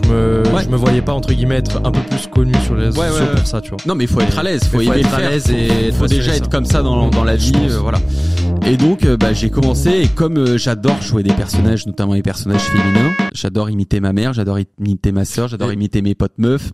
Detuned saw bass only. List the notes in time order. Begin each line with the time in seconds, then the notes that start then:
0.04 E1
1.53 G#1
1.70 G#1
2.54 B1
2.96 E1
4.87 G#1
5.46 E1
5.87 B1
6.29 B1
6.71 C#2
8.20 F2
8.37 F2
9.21 G#1
9.63 C#2
11.53 F2